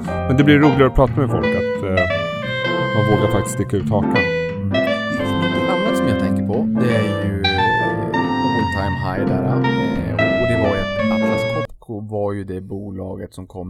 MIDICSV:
0, 0, Header, 1, 5, 480
1, 0, Start_track
1, 0, Tempo, 341880
1, 70, Time_signature, 4, 2, 24, 8
1, 16359, End_track
2, 0, Start_track
2, 0, Title_t, "Soprano saxophone"
2, 0, Program_c, 0, 64
2, 2012, Note_on_c, 0, 71, 86
2, 2447, Note_off_c, 0, 71, 0
2, 2771, Note_on_c, 0, 76, 93
2, 2932, Note_off_c, 0, 76, 0
2, 2950, Note_on_c, 0, 74, 88
2, 3413, Note_on_c, 0, 72, 85
2, 3434, Note_off_c, 0, 74, 0
2, 3704, Note_off_c, 0, 72, 0
2, 3712, Note_on_c, 0, 72, 85
2, 5108, Note_off_c, 0, 72, 0
2, 5837, Note_on_c, 0, 71, 95
2, 6278, Note_off_c, 0, 71, 0
2, 6658, Note_on_c, 0, 76, 96
2, 6796, Note_off_c, 0, 76, 0
2, 6833, Note_on_c, 0, 74, 94
2, 7306, Note_on_c, 0, 72, 81
2, 7327, Note_off_c, 0, 74, 0
2, 7596, Note_off_c, 0, 72, 0
2, 7616, Note_on_c, 0, 72, 93
2, 8980, Note_off_c, 0, 72, 0
2, 9687, Note_on_c, 0, 74, 82
2, 10124, Note_off_c, 0, 74, 0
2, 10452, Note_on_c, 0, 79, 85
2, 10612, Note_off_c, 0, 79, 0
2, 10643, Note_on_c, 0, 81, 98
2, 11082, Note_off_c, 0, 81, 0
2, 11432, Note_on_c, 0, 82, 102
2, 12808, Note_off_c, 0, 82, 0
2, 13536, Note_on_c, 0, 70, 95
2, 13969, Note_off_c, 0, 70, 0
2, 14304, Note_on_c, 0, 76, 109
2, 14945, Note_on_c, 0, 74, 102
2, 14966, Note_off_c, 0, 76, 0
2, 15427, Note_off_c, 0, 74, 0
2, 15435, Note_on_c, 0, 73, 99
2, 16359, Note_off_c, 0, 73, 0
2, 16359, End_track
3, 0, Start_track
3, 0, Title_t, "Grand piano"
3, 0, Program_c, 1, 0
3, 104, Note_on_c, 1, 67, 58
3, 104, Note_on_c, 1, 72, 61
3, 104, Note_on_c, 1, 79, 70
3, 108, Note_on_c, 1, 75, 58
3, 822, Note_off_c, 1, 67, 0
3, 822, Note_off_c, 1, 72, 0
3, 822, Note_off_c, 1, 79, 0
3, 824, Note_off_c, 1, 75, 0
3, 884, Note_on_c, 1, 77, 80
3, 884, Note_on_c, 1, 82, 100
3, 897, Note_on_c, 1, 70, 75
3, 898, Note_on_c, 1, 79, 81
3, 978, Note_off_c, 1, 77, 0
3, 978, Note_off_c, 1, 82, 0
3, 988, Note_off_c, 1, 70, 0
3, 989, Note_off_c, 1, 79, 0
3, 1804, Note_on_c, 1, 52, 61
3, 1806, Note_on_c, 1, 57, 52
3, 1824, Note_on_c, 1, 62, 52
3, 1824, Note_on_c, 1, 67, 64
3, 1964, Note_off_c, 1, 52, 0
3, 1965, Note_off_c, 1, 57, 0
3, 1974, Note_off_c, 1, 62, 0
3, 1974, Note_off_c, 1, 67, 0
3, 3719, Note_on_c, 1, 53, 67
3, 3725, Note_on_c, 1, 59, 57
3, 3739, Note_on_c, 1, 64, 58
3, 3748, Note_on_c, 1, 69, 58
3, 3750, Note_on_c, 1, 72, 68
3, 3881, Note_off_c, 1, 53, 0
3, 3884, Note_off_c, 1, 59, 0
3, 3891, Note_off_c, 1, 64, 0
3, 3895, Note_off_c, 1, 69, 0
3, 3896, Note_off_c, 1, 72, 0
3, 4392, Note_on_c, 1, 59, 55
3, 4393, Note_on_c, 1, 53, 63
3, 4400, Note_on_c, 1, 69, 52
3, 4407, Note_on_c, 1, 64, 57
3, 4415, Note_on_c, 1, 72, 65
3, 4668, Note_off_c, 1, 53, 0
3, 4668, Note_off_c, 1, 59, 0
3, 4672, Note_off_c, 1, 69, 0
3, 4675, Note_off_c, 1, 64, 0
3, 4680, Note_off_c, 1, 72, 0
3, 5636, Note_on_c, 1, 50, 69
3, 5643, Note_on_c, 1, 55, 70
3, 5651, Note_on_c, 1, 60, 64
3, 5658, Note_on_c, 1, 65, 65
3, 5659, Note_on_c, 1, 69, 80
3, 5799, Note_off_c, 1, 50, 0
3, 5802, Note_off_c, 1, 55, 0
3, 5806, Note_off_c, 1, 60, 0
3, 5810, Note_off_c, 1, 65, 0
3, 5811, Note_off_c, 1, 69, 0
3, 6608, Note_on_c, 1, 55, 64
3, 6609, Note_on_c, 1, 60, 68
3, 6616, Note_on_c, 1, 71, 61
3, 6625, Note_on_c, 1, 65, 60
3, 6628, Note_on_c, 1, 74, 79
3, 6765, Note_off_c, 1, 55, 0
3, 6765, Note_off_c, 1, 60, 0
3, 6769, Note_off_c, 1, 71, 0
3, 6773, Note_off_c, 1, 65, 0
3, 6775, Note_off_c, 1, 74, 0
3, 7261, Note_on_c, 1, 50, 55
3, 7263, Note_on_c, 1, 55, 50
3, 7270, Note_on_c, 1, 60, 54
3, 7284, Note_on_c, 1, 69, 62
3, 7285, Note_on_c, 1, 65, 50
3, 7718, Note_on_c, 1, 53, 56
3, 7720, Note_off_c, 1, 69, 0
3, 7728, Note_on_c, 1, 59, 56
3, 7735, Note_on_c, 1, 64, 55
3, 7741, Note_on_c, 1, 69, 53
3, 7750, Note_on_c, 1, 72, 69
3, 7991, Note_off_c, 1, 50, 0
3, 7992, Note_off_c, 1, 55, 0
3, 7995, Note_off_c, 1, 60, 0
3, 8003, Note_off_c, 1, 65, 0
3, 8011, Note_off_c, 1, 53, 0
3, 8015, Note_off_c, 1, 59, 0
3, 8019, Note_off_c, 1, 64, 0
3, 8022, Note_off_c, 1, 69, 0
3, 8026, Note_off_c, 1, 72, 0
3, 8216, Note_on_c, 1, 55, 68
3, 8223, Note_on_c, 1, 60, 68
3, 8227, Note_on_c, 1, 65, 63
3, 8237, Note_on_c, 1, 72, 61
3, 8244, Note_on_c, 1, 74, 80
3, 8949, Note_off_c, 1, 55, 0
3, 8952, Note_off_c, 1, 60, 0
3, 8954, Note_off_c, 1, 65, 0
3, 8959, Note_off_c, 1, 72, 0
3, 8963, Note_off_c, 1, 74, 0
3, 9478, Note_on_c, 1, 52, 63
3, 9494, Note_on_c, 1, 62, 56
3, 9495, Note_on_c, 1, 57, 54
3, 9501, Note_on_c, 1, 67, 52
3, 9511, Note_on_c, 1, 72, 68
3, 10103, Note_off_c, 1, 52, 0
3, 10111, Note_off_c, 1, 62, 0
3, 10112, Note_off_c, 1, 57, 0
3, 10115, Note_off_c, 1, 67, 0
3, 10119, Note_off_c, 1, 72, 0
3, 10946, Note_on_c, 1, 53, 73
3, 10950, Note_on_c, 1, 58, 64
3, 10955, Note_on_c, 1, 64, 65
3, 10964, Note_on_c, 1, 69, 65
3, 10968, Note_on_c, 1, 74, 75
3, 11390, Note_off_c, 1, 53, 0
3, 11392, Note_off_c, 1, 58, 0
3, 11394, Note_off_c, 1, 64, 0
3, 11399, Note_off_c, 1, 69, 0
3, 11401, Note_off_c, 1, 74, 0
3, 11415, Note_on_c, 1, 50, 68
3, 11421, Note_on_c, 1, 55, 59
3, 11426, Note_on_c, 1, 60, 64
3, 11436, Note_on_c, 1, 65, 60
3, 11444, Note_on_c, 1, 67, 75
3, 12032, Note_off_c, 1, 50, 0
3, 12035, Note_off_c, 1, 55, 0
3, 12038, Note_off_c, 1, 60, 0
3, 12042, Note_off_c, 1, 65, 0
3, 12047, Note_off_c, 1, 67, 0
3, 12848, Note_on_c, 1, 50, 62
3, 12856, Note_on_c, 1, 60, 55
3, 12857, Note_on_c, 1, 55, 58
3, 12866, Note_on_c, 1, 65, 56
3, 12876, Note_on_c, 1, 70, 68
3, 13302, Note_off_c, 1, 50, 0
3, 13305, Note_off_c, 1, 60, 0
3, 13306, Note_off_c, 1, 55, 0
3, 13311, Note_off_c, 1, 65, 0
3, 13316, Note_off_c, 1, 70, 0
3, 13325, Note_on_c, 1, 50, 61
3, 13338, Note_on_c, 1, 55, 59
3, 13343, Note_on_c, 1, 60, 57
3, 13353, Note_on_c, 1, 65, 58
3, 13354, Note_on_c, 1, 70, 74
3, 13947, Note_off_c, 1, 50, 0
3, 13954, Note_off_c, 1, 55, 0
3, 13957, Note_off_c, 1, 60, 0
3, 13961, Note_off_c, 1, 65, 0
3, 13962, Note_off_c, 1, 70, 0
3, 14308, Note_on_c, 1, 50, 78
3, 14310, Note_on_c, 1, 55, 68
3, 14310, Note_on_c, 1, 60, 67
3, 14322, Note_on_c, 1, 65, 69
3, 14324, Note_on_c, 1, 70, 81
3, 14456, Note_off_c, 1, 50, 0
3, 14457, Note_off_c, 1, 55, 0
3, 14457, Note_off_c, 1, 60, 0
3, 14463, Note_off_c, 1, 65, 0
3, 14464, Note_off_c, 1, 70, 0
3, 14770, Note_on_c, 1, 48, 71
3, 14776, Note_on_c, 1, 53, 67
3, 14784, Note_on_c, 1, 58, 70
3, 14794, Note_on_c, 1, 64, 63
3, 14802, Note_on_c, 1, 69, 85
3, 14927, Note_off_c, 1, 48, 0
3, 14930, Note_off_c, 1, 53, 0
3, 14934, Note_off_c, 1, 58, 0
3, 14939, Note_off_c, 1, 64, 0
3, 14943, Note_off_c, 1, 69, 0
3, 15730, Note_on_c, 1, 55, 76
3, 15735, Note_on_c, 1, 58, 67
3, 15742, Note_on_c, 1, 61, 72
3, 15746, Note_on_c, 1, 64, 64
3, 15755, Note_on_c, 1, 69, 85
3, 15888, Note_off_c, 1, 55, 0
3, 15890, Note_off_c, 1, 58, 0
3, 15893, Note_off_c, 1, 61, 0
3, 15896, Note_off_c, 1, 64, 0
3, 15900, Note_off_c, 1, 69, 0
3, 16359, End_track
4, 0, Start_track
4, 0, Title_t, "Upright bass"
4, 0, Program_c, 2, 32
4, 60, Note_on_c, 2, 41, 93
4, 530, Note_off_c, 2, 41, 0
4, 544, Note_on_c, 2, 43, 93
4, 707, Note_off_c, 2, 43, 0
4, 707, Note_on_c, 2, 41, 58
4, 854, Note_off_c, 2, 41, 0
4, 862, Note_on_c, 2, 39, 69
4, 1014, Note_off_c, 2, 39, 0
4, 1021, Note_on_c, 2, 39, 88
4, 1490, Note_off_c, 2, 39, 0
4, 1505, Note_on_c, 2, 46, 86
4, 1972, Note_off_c, 2, 46, 0
4, 1984, Note_on_c, 2, 45, 69
4, 2273, Note_off_c, 2, 45, 0
4, 2456, Note_on_c, 2, 43, 81
4, 2927, Note_off_c, 2, 43, 0
4, 2944, Note_on_c, 2, 40, 83
4, 3100, Note_on_c, 2, 36, 47
4, 3121, Note_off_c, 2, 40, 0
4, 3252, Note_off_c, 2, 36, 0
4, 3261, Note_on_c, 2, 33, 64
4, 3412, Note_off_c, 2, 33, 0
4, 3426, Note_on_c, 2, 35, 74
4, 3892, Note_off_c, 2, 35, 0
4, 3902, Note_on_c, 2, 36, 77
4, 4366, Note_off_c, 2, 36, 0
4, 4375, Note_on_c, 2, 34, 93
4, 4846, Note_off_c, 2, 34, 0
4, 4864, Note_on_c, 2, 35, 76
4, 5322, Note_off_c, 2, 35, 0
4, 5330, Note_on_c, 2, 38, 83
4, 5803, Note_off_c, 2, 38, 0
4, 5821, Note_on_c, 2, 40, 79
4, 6289, Note_off_c, 2, 40, 0
4, 6301, Note_on_c, 2, 43, 93
4, 6591, Note_off_c, 2, 43, 0
4, 6781, Note_on_c, 2, 45, 76
4, 7249, Note_off_c, 2, 45, 0
4, 7255, Note_on_c, 2, 43, 86
4, 7726, Note_off_c, 2, 43, 0
4, 7740, Note_on_c, 2, 40, 77
4, 8208, Note_off_c, 2, 40, 0
4, 8222, Note_on_c, 2, 41, 91
4, 8684, Note_off_c, 2, 41, 0
4, 8692, Note_on_c, 2, 43, 82
4, 9164, Note_off_c, 2, 43, 0
4, 9171, Note_on_c, 2, 45, 87
4, 9644, Note_off_c, 2, 45, 0
4, 9652, Note_on_c, 2, 43, 77
4, 10119, Note_off_c, 2, 43, 0
4, 10128, Note_on_c, 2, 41, 89
4, 10599, Note_off_c, 2, 41, 0
4, 10608, Note_on_c, 2, 34, 75
4, 11079, Note_off_c, 2, 34, 0
4, 11088, Note_on_c, 2, 33, 83
4, 11558, Note_off_c, 2, 33, 0
4, 11566, Note_on_c, 2, 31, 85
4, 12042, Note_off_c, 2, 31, 0
4, 12056, Note_on_c, 2, 29, 99
4, 12522, Note_off_c, 2, 29, 0
4, 12531, Note_on_c, 2, 33, 80
4, 13004, Note_off_c, 2, 33, 0
4, 13014, Note_on_c, 2, 36, 90
4, 13486, Note_off_c, 2, 36, 0
4, 13496, Note_on_c, 2, 38, 78
4, 13967, Note_off_c, 2, 38, 0
4, 13974, Note_on_c, 2, 40, 99
4, 14446, Note_off_c, 2, 40, 0
4, 14459, Note_on_c, 2, 41, 82
4, 14929, Note_off_c, 2, 41, 0
4, 14938, Note_on_c, 2, 43, 93
4, 15409, Note_off_c, 2, 43, 0
4, 15423, Note_on_c, 2, 45, 89
4, 15892, Note_off_c, 2, 45, 0
4, 15905, Note_on_c, 2, 46, 92
4, 16359, Note_off_c, 2, 46, 0
4, 16359, End_track
5, 0, Start_track
5, 0, Title_t, "Muted upright bass strokes"
5, 2303, Note_on_c, 9, 29, 36
5, 2443, Note_off_c, 9, 29, 0
5, 6619, Note_on_c, 9, 29, 40
5, 6760, Note_off_c, 9, 29, 0
5, 16359, End_track
0, 0, End_of_file